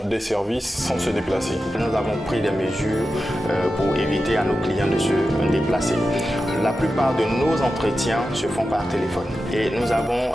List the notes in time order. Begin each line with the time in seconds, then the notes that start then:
0.78 F2 F3 C4 A4, concert bass drum, snare, crash
0.95 A3 C4 F4
1.12 A3 C4 F4
1.27 C2 C4 C5, concert bass drum, snare
1.45 A3 C4 F4
1.62 A3 C4 F4, snare
1.78 D2 A3 D4 F5, concert bass drum, snare
1.95 A3 D4 F4, snare
2.12 A3 D4 F4 E5, snare
2.28 A1 D4 D5, concert bass drum, snare
2.45 A3 D4 F4 C5
2.62 A3 D4 F4 A#4
2.78 D2 F#3 C4 A4, concert bass drum, snare
2.96 C4 D4 F#4
3.12 C4 D4 F#4
3.28 A1 F#4, concert bass drum, snare
3.45 C4 D4 F#4
3.62 C4 D4 F#4, snare
3.79 D2 D4, concert bass drum, snare
3.95 C4 D4 F#4, snare
4.12 C4 D4 F#4, snare
4.29 A1 F#4, concert bass drum, snare
4.46 C4 D4 F#4
4.62 C4 D4 F#4
4.78 G1 F3 A#3 E4 G4, concert bass drum, snare, crash
4.96 A#3 D4 F4
5.12 A#3 D4 F4
5.28 D2 A#4, concert bass drum, snare
5.46 A#3 D4 F4
5.62 A#3 D4 F4, snare
5.78 A#1 G3 D4 E5, concert bass drum, snare
5.95 A#3 D4 G4 D5, snare
6.12 A#3 D4 G4, snare
6.28 A#1 C5, concert bass drum, snare
6.46 A#3 D4 G4 A#4
6.63 A#3 D4 G4
6.78 C2 F3 C4 A4, concert bass drum, snare
6.95 A3 C4 F4
7.12 A3 C4 F4
7.28 C2 A3, concert bass drum, snare
7.45 A3 C4 F4
7.62 A3 C4 F4, snare
7.78 C2 E3 C4, concert bass drum, snare
7.96 G3 C4 E4 A#4
8.12 G3 C4 E4 C5
8.28 G1 F4 D5, concert bass drum, snare
8.45 G3 C4 E4 C5
8.61 G3 C4 E4 A#4
8.79 F2 F3 C4 A4, concert bass drum, snare, crash
8.96 A3 C4 F4
9.12 A3 C4 F4
9.29 C2 A3 C5, concert bass drum, snare
9.46 A3 C4 F4
9.62 A3 C4 F4, snare
9.79 D2 A3 D4 F5, concert bass drum, snare
9.96 A3 D4 F4, snare